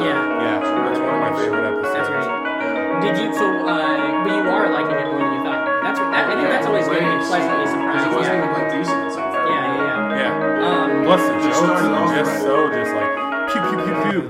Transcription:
Already playing: bass clarinet F#2, soprano saxophone D#4
0.00 clean electric guitar F#4, marimba C#5
0.15 clean electric guitar A#4, marimba B4
0.31 grand piano A#3, clean electric guitar F#4, marimba E5
0.46 marimba E5
0.61 clean electric guitar G#4, marimba C#5
0.76 grand piano F#3, clean electric guitar F#4, marimba B4
0.92 clean electric guitar D#4, marimba A#4
1.07 grand piano D#3, clean electric guitar C#4, marimba E5
1.22 clean electric guitar D#4, marimba B4
1.37 marimba G#4
1.53 grand piano A#3, clean electric guitar A#4, marimba E5
1.69 marimba G#4
1.83 clean electric guitar F#4, marimba C#5
1.99 clean electric guitar A#4, marimba B4
2.14 grand piano A#3, clean electric guitar F#4, marimba E5
2.29 bass clarinet F#2, soprano saxophone D#4, clean electric guitar C#5, marimba A#5
2.45 clean electric guitar B4, marimba D#5
2.60 grand piano A#3, clean electric guitar A#4, marimba C#5
2.75 clean electric guitar D#4, marimba B4
2.91 grand piano D#3, clean electric guitar C#4, marimba A#5
3.06 clean electric guitar D#4, marimba C#5
3.22 marimba A#4
3.37 grand piano C#4, clean electric guitar C#5, marimba A#5
3.53 marimba A#4
3.68 clean electric guitar A#4, marimba D#5
3.83 clean electric guitar C#5, marimba C#5
3.98 grand piano C#4, clean electric guitar A#4, marimba A#5
4.13 clean electric guitar C#5, marimba A#5
4.29 clean electric guitar B4, marimba D#5
4.44 grand piano A#3, clean electric guitar A#4, marimba C#5
4.60 clean electric guitar D#4, marimba B4
4.75 grand piano D#3, clean electric guitar C#4, marimba A#5
4.90 clean electric guitar D#4, marimba C#5
5.05 marimba A#4
5.20 grand piano C#4, clean electric guitar C#5, marimba A#5
5.36 marimba A#4
5.50 clean electric guitar A#4, marimba D#5
5.66 marimba C#5, clean electric guitar C#5
5.81 grand piano C#4, clean electric guitar A#4, marimba A#5
5.96 bass clarinet F#2, soprano saxophone E4, clean electric guitar C#5, marimba A#5
6.12 clean electric guitar A#4, marimba E5
6.26 grand piano F#3, clean electric guitar F#4, marimba D#5
6.42 clean electric guitar D#4, marimba C#5
6.58 grand piano D#3, clean electric guitar C#4, marimba A#5
6.73 clean electric guitar D#4, marimba D#5
6.89 marimba A#4
7.03 grand piano C#4, clean electric guitar C#5, marimba A#5
7.19 marimba A#4
7.34 clean electric guitar F#4, marimba E5
7.49 clean electric guitar C#5, marimba D#5
7.64 grand piano C#4, clean electric guitar F#4, marimba A#5
7.80 clean electric guitar C#5, marimba A#5
7.96 clean electric guitar A#4, marimba E5
8.11 grand piano F#3, clean electric guitar F#4, marimba D#5
8.26 clean electric guitar D#4, marimba C#5
8.41 grand piano D#3, clean electric guitar C#4, marimba A#5
8.55 clean electric guitar D#4, marimba D#5
8.72 marimba A#4
8.87 grand piano C#4, clean electric guitar C#5, marimba A#5
9.03 marimba A#4
9.18 clean electric guitar F#4, marimba E5
9.34 clean electric guitar C#5, marimba D#5
9.49 grand piano C#4, clean electric guitar F#4, marimba A#5
9.64 bass clarinet F#2, soprano saxophone D#4, clean electric guitar C#5, marimba G#5
9.79 clean electric guitar A#4, marimba D#5
9.95 grand piano G#3, clean electric guitar G#4, marimba C#5
10.10 clean electric guitar D#4, marimba A#4
10.26 grand piano D#3, clean electric guitar C#4, marimba G#5
10.41 clean electric guitar D#4, marimba C#5
10.56 marimba G#4
10.72 grand piano C#4, clean electric guitar C#5, marimba G#5
10.87 grand piano A#3, clean electric guitar D#4, marimba G#4
11.02 clean electric guitar G#4, marimba D#5
11.18 clean electric guitar C#5, marimba C#5
11.33 grand piano C#4, clean electric guitar G#4, marimba G#5
11.48 clean electric guitar C#5, marimba G#5
11.63 clean electric guitar A#4, marimba D#5
11.78 grand piano G#3, clean electric guitar G#4, marimba C#5
11.94 clean electric guitar D#4, marimba A#4
12.09 grand piano D#3, clean electric guitar C#4, marimba G#5
12.25 clean electric guitar D#4, marimba C#5
12.40 marimba G#4
12.55 grand piano C#4, clean electric guitar C#5, marimba G#5
12.70 grand piano A#3, clean electric guitar D#4, marimba G#4
12.86 clean electric guitar G#4, marimba D#5
13.01 clean electric guitar C#5, marimba C#5
13.17 grand piano C#4, clean electric guitar G#4, marimba G#5
13.32 bass clarinet F#2, soprano saxophone D#4, clean electric guitar A#4, marimba E5
13.47 clean electric guitar G#4, marimba C#5
13.63 grand piano F#3, clean electric guitar F#4, marimba B4
13.78 clean electric guitar D#4, marimba A#4
13.93 grand piano D#3, clean electric guitar C#4, marimba E5

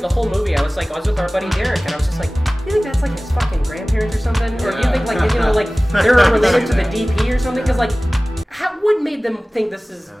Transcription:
Already playing: analog synth pad E4 G4 B4 A5
0.10 acid bass E2, kick, closed hi-hat
0.23 acid bass E3, closed hi-hat
0.34 acid bass E2, kick, open hi-hat
0.46 acid bass D2, closed hi-hat
0.57 kick, clap, closed hi-hat
0.70 closed hi-hat
0.81 acid bass E2, open hi-hat
0.94 closed hi-hat
1.05 acid bass E3, kick, closed hi-hat
1.17 acid bass E3, clap, closed hi-hat
1.28 open hi-hat
1.41 acid bass G3, closed hi-hat
1.52 acid bass E2, kick, snare, clap, closed hi-hat
1.65 acid bass E2, snare, closed hi-hat
1.76 acid bass G2, snare, open hi-hat
1.88 snare, closed hi-hat
1.99 acid bass E2, string machine E3 B3 G4 E5, kick, closed hi-hat
2.12 acid bass E3, closed hi-hat
2.23 acid bass E2, open hi-hat
2.35 acid bass D2, closed hi-hat
2.46 kick, clap, closed hi-hat
2.59 closed hi-hat
2.70 acid bass E2, open hi-hat
2.83 closed hi-hat
2.94 acid bass E3, kick, closed hi-hat
3.06 acid bass E3, closed hi-hat
3.17 open hi-hat
3.30 acid bass D2, closed hi-hat
3.41 acid bass D3, kick, clap, closed hi-hat
3.53 acid bass E1, closed hi-hat
3.64 acid bass E2, open hi-hat
3.72 analog synth pad G5
3.77 closed hi-hat
3.88 acid bass E2, kick, closed hi-hat
4.00 acid bass E3, closed hi-hat
4.12 acid bass E2, kick, open hi-hat
4.24 acid bass D2, closed hi-hat
4.35 kick, clap, closed hi-hat
4.48 closed hi-hat
4.59 acid bass E2, open hi-hat
4.72 closed hi-hat
4.83 acid bass E3, kick, closed hi-hat
4.95 acid bass E3, clap, closed hi-hat
5.06 open hi-hat
5.19 acid bass D2, closed hi-hat
5.30 acid bass D3, kick, clap, closed hi-hat
5.42 acid bass E1, closed hi-hat
5.53 acid bass E2, open hi-hat
5.66 closed hi-hat
5.77 acid bass E2, kick, closed hi-hat
5.90 acid bass E3, closed hi-hat
6.01 acid bass E2, open hi-hat
6.13 acid bass D2, closed hi-hat
6.25 kick, clap, closed hi-hat
6.37 closed hi-hat
6.48 acid bass E2, open hi-hat
6.61 closed hi-hat
6.72 acid bass E3, kick, closed hi-hat
6.84 acid bass E3, closed hi-hat
6.95 open hi-hat
7.08 acid bass D2, closed hi-hat
7.19 acid bass D3, kick, clap, closed hi-hat
7.31 acid bass E1, closed hi-hat
7.43 acid bass E2, open hi-hat
7.50 analog synth pad A5
7.55 closed hi-hat
7.66 acid bass E2, kick, closed hi-hat
7.79 acid bass E3, closed hi-hat
7.90 acid bass E2, kick, open hi-hat
8.02 acid bass D2, closed hi-hat
8.13 kick, clap, closed hi-hat
8.26 closed hi-hat
8.37 acid bass E2, open hi-hat

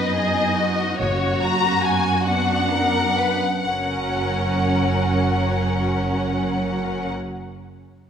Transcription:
Already playing: cello section F#2, viola section B3 D#4, violin section B4 D#5
0.16 violin section G#4
0.58 violin section F#4
0.99 double bass section F#1, cello section F#2, viola section A#3 F#4, violin section C#5
1.42 violin section A#5
1.85 violin section G#5
2.26 viola section B3 D4, violin section F#5
2.71 violin section A#4
3.17 violin section B4
3.64 double bass section F#1, cello section F#2, viola section F#3 C#4, violin section C#4 A#4 F#5

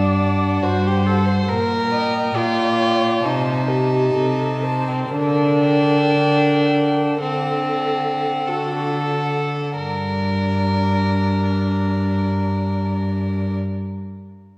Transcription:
Already playing: cello G2, violin D4 F#5, viola D5
0.20 violin F#5
0.62 cello G2, violin F#4, viola C5
0.87 violin G4
1.05 violin A4 F#5
1.28 violin C5
1.48 cello A#2, violin A#4, viola A#4
1.91 viola D#5, violin G5
2.35 cello A#2, violin F4, viola D5
2.79 violin G5
3.22 cello C3, violin D#4 A5, viola C5
3.68 viola G4, violin A5
4.15 cello C3, viola A4
4.61 viola C5, violin A5
4.87 violin C4
5.10 cello D3, violin D4, viola A#4
5.63 violin G5
6.14 cello D3
6.65 violin G5
7.19 cello D3, violin C4 F#5, viola A4
7.82 violin F#5
8.46 cello D3, viola F#4, violin A4
9.15 violin F#5
9.77 cello G2, viola D4, violin A#4 D5

